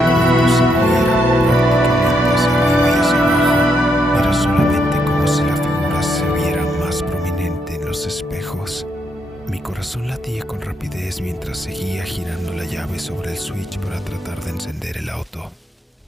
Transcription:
Already playing: double bass section B1, harp B2 G3 E4 E5 B5, french horn section E3 E4, clarinet F#4, cor anglais E5, flute F#6
0.02 harp E3, cello section B3, viola section F#4, violin section E5 B5
0.21 harp E4
0.59 harp E5
0.77 cello section A3, violin section C5 A5
0.96 harp B5
1.14 harp E5
1.32 harp B4
1.49 harp B2, cello section B3, french horn section D4, viola section D5, violin section D5 B5, cor anglais D5, flute F#6
1.69 harp D4
1.88 harp B4
2.07 harp D5
2.43 harp B5
2.62 cello section D4, harp D5, violin section F#5 D6
2.80 harp B4
2.99 cello section B3, violin section D5 B5, viola section E5
3.19 harp D4
3.38 harp B4
3.56 harp D5
3.76 viola section D5
3.97 harp B5
4.16 cello section G3, violin section B4 G5, harp D5, viola section E5
4.37 harp B4
4.58 double bass section D2, harp D3, timpani D3, french horn section E3, cello section G3, clarinet E4, violin section B4 G5, viola section D5, flute A6
4.79 harp D4
5.00 harp A4
5.21 harp D5
5.40 cello section F#3, violin section A4 F#5, harp E5
5.61 harp A5
5.81 harp D5
6.01 harp A4
6.20 harp A3
6.41 harp D4
6.61 harp A4
6.81 harp D5
7.01 harp E5
7.21 harp A5
7.42 harp D5
7.62 harp A4
7.80 cello section D2, double bass section D2, harp D3, viola section A3, violin section F#4 E5
8.18 harp E4
8.57 harp A4
8.94 harp F#4
9.30 harp A3
9.67 harp E4
10.04 harp A4
10.42 harp F#4
10.79 cello section D2, double bass section D2, harp D3, viola section A3, violin section F#4 E5
11.16 harp E4
11.53 harp A4
11.90 harp F#4
12.26 harp A3
12.63 harp E4
12.99 harp A4
13.36 harp F#4
13.73 double bass section G1, harp G2, cello section G2, viola section B3, violin section A4 D5
14.10 harp D4
14.48 harp B4

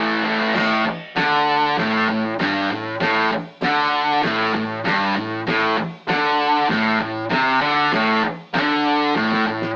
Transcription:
Already playing: distorted electric guitar A2 E3 A3
0.23 distorted electric guitar A2 E3 A3
0.40 distorted electric guitar E3 A3
0.54 picked electric bass A1, distorted electric guitar A2, kick, snare, crash
0.85 muted picked electric bass stroke, muted distorted electric guitar stroke, kick
1.16 picked electric bass D2, distorted electric guitar D3, snare, open hi-hat
1.77 picked electric bass A1, distorted electric guitar A2, kick, snare, open hi-hat
2.08 picked electric bass A1, distorted electric guitar A2, kick
2.39 picked electric bass G1, distorted electric guitar G2, snare, open hi-hat
2.69 picked electric bass A1, distorted electric guitar A2
3.00 picked electric bass A1, distorted electric guitar A2, kick, snare, open hi-hat
3.31 muted picked electric bass stroke, muted distorted electric guitar stroke, kick
3.61 picked electric bass D2, distorted electric guitar D3, snare, open hi-hat
4.23 picked electric bass A1, distorted electric guitar A2, kick, snare, open hi-hat
4.54 picked electric bass A1, distorted electric guitar A2, kick
4.84 picked electric bass G1, distorted electric guitar G2, snare, open hi-hat
5.15 picked electric bass A1, distorted electric guitar A2
5.46 picked electric bass A1, distorted electric guitar A2, kick, snare, open hi-hat
5.77 muted distorted electric guitar stroke, kick
6.07 picked electric bass D2, distorted electric guitar D3, snare, open hi-hat
6.69 picked electric bass A1, distorted electric guitar A2, kick, snare, open hi-hat
7.00 picked electric bass A1, distorted electric guitar A2, kick
7.30 picked electric bass C2, distorted electric guitar C3, snare, open hi-hat
7.61 picked electric bass D2, distorted electric guitar D3
7.92 picked electric bass A1, distorted electric guitar A2, kick, snare, open hi-hat
8.23 muted distorted electric guitar stroke, kick
8.54 picked electric bass D2, distorted electric guitar D3, snare, open hi-hat
9.15 picked electric bass A1, distorted electric guitar A2, kick, snare
9.32 snare
9.45 picked electric bass A1, distorted electric guitar A2
9.62 snare

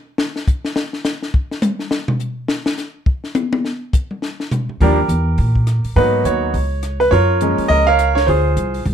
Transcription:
0.18 snare
0.36 snare
0.47 kick, hi-hat pedal
0.65 snare
0.76 snare
0.93 snare
1.05 snare, hi-hat pedal
1.23 snare
1.34 kick
1.51 snare
1.62 hi-hat pedal, mid tom
1.79 snare
1.91 snare
2.08 floor tom
2.19 hi-hat pedal
2.48 snare
2.66 snare
2.78 snare, hi-hat pedal
3.06 kick
3.24 snare
3.35 hi-hat pedal, high tom
3.53 high tom
3.65 snare
3.93 kick, hi-hat pedal
4.11 mid tom
4.22 snare
4.40 snare
4.51 floor tom, hi-hat pedal
4.69 floor tom
4.80 upright bass D#2, grand piano F3 G3 A#3 D4 G4 A#4, kick, open hi-hat
5.08 upright bass E2, closed hi-hat
5.38 upright bass A#2, kick, open hi-hat
5.55 kick
5.67 cross-stick, closed hi-hat
5.84 muted upright bass stroke, open hi-hat
5.96 upright bass G#2, grand piano F#3 A#3 B3 D#4 F#4 B4, kick, open hi-hat
6.24 upright bass D#2, grand piano F#4 C#5, closed hi-hat
6.54 upright bass C#2, kick, open hi-hat
6.83 cross-stick, closed hi-hat
7.00 grand piano B4, open hi-hat
7.11 upright bass F#2, grand piano F4 A#4 C#5, kick, open hi-hat
7.41 grand piano F3 G#3 A#3 C#4, closed hi-hat
7.58 muted upright bass stroke, open hi-hat
7.68 upright bass C#2, grand piano A#4 D#5, kick, open hi-hat
7.87 grand piano A#4 C#5 F5
7.99 cross-stick, closed hi-hat
8.15 grand piano C#5, snare
8.27 upright bass D2, grand piano F4 G#4 C5, kick, open hi-hat
8.57 upright bass C2, closed hi-hat
8.74 open hi-hat
8.85 upright bass C#2, kick, open hi-hat

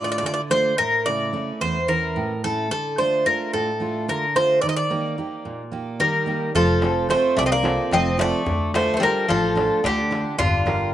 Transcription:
Already playing: steel-string acoustic guitar A2 A3 D4 F4
0.04 bouzouki D5
0.12 bouzouki D5
0.18 bouzouki D5
0.22 steel-string acoustic guitar D3, bouzouki D5
0.34 bouzouki D5
0.50 steel-string acoustic guitar A3 D4 F4, bouzouki C5
0.78 steel-string acoustic guitar A2, bouzouki A#4
1.06 steel-string acoustic guitar C#3 A3 E4, bouzouki D5
1.33 steel-string acoustic guitar A3 C#4 E4
1.61 steel-string acoustic guitar E2, bouzouki C5
1.88 steel-string acoustic guitar E3 C#4 E4, bouzouki A#4
2.16 steel-string acoustic guitar A2
2.44 steel-string acoustic guitar A3 C#4 E4, bouzouki A4
2.71 steel-string acoustic guitar D3, bouzouki A4
2.98 steel-string acoustic guitar A3 D4 F4, bouzouki C5
3.26 steel-string acoustic guitar A3 D4 F4, bouzouki A#4
3.53 steel-string acoustic guitar A2, bouzouki A4
3.80 steel-string acoustic guitar A3 D4 F4
4.08 steel-string acoustic guitar D3, bouzouki A#4
4.35 steel-string acoustic guitar A3 D4 F4, bouzouki C5
4.61 steel-string acoustic guitar D#3, bouzouki D5
4.69 bouzouki D#5
4.76 bouzouki D5
4.90 steel-string acoustic guitar A#3 D#4 G4
5.18 steel-string acoustic guitar A#3 D#4 G4
5.45 steel-string acoustic guitar A#2
5.72 steel-string acoustic guitar A#3 D#4 G4
6.00 steel-string acoustic guitar D#3, bouzouki G3 A#4
6.26 steel-string acoustic guitar A#3 D#4 G4
6.55 upright bass F1, steel-string acoustic guitar F3, bouzouki F3 A4, darbuka dum
6.82 steel-string acoustic guitar C4 F4 A4, darbuka tek
7.09 bouzouki A3 C5, steel-string acoustic guitar C4 F4 A4, darbuka tek
7.24 darbuka tek
7.36 upright bass C2, steel-string acoustic guitar C3, bouzouki A3 D5, darbuka tek
7.46 bouzouki C4 D#5
7.51 bouzouki A#3 D5, darbuka tek
7.63 steel-string acoustic guitar C4 F4 A4, darbuka tek
7.91 upright bass F1, steel-string acoustic guitar F3, bouzouki C4 D#5, darbuka tek
8.06 darbuka tek
8.18 bouzouki A3 D5, steel-string acoustic guitar C4 F4 A4, darbuka tek
8.46 upright bass D2, steel-string acoustic guitar D3, darbuka dum
8.74 bouzouki A3 C5, steel-string acoustic guitar D4 F4 A4, darbuka tek
8.94 bouzouki A3 C5
9.00 bouzouki G3 A#4, steel-string acoustic guitar D4 F4 A4, darbuka tek
9.16 darbuka tek
9.28 upright bass A1, bouzouki F3 A4, steel-string acoustic guitar A3, darbuka tek
9.44 darbuka tek
9.56 steel-string acoustic guitar D4 F4 A4, darbuka tek
9.84 upright bass D2, steel-string acoustic guitar D3, bouzouki D3 G4, darbuka tek
9.98 darbuka tek
10.11 steel-string acoustic guitar D4 F4 A4, darbuka tek
10.38 upright bass G1, bouzouki D3 F4, steel-string acoustic guitar G3, darbuka dum
10.66 steel-string acoustic guitar D4 G4 A#4, darbuka tek

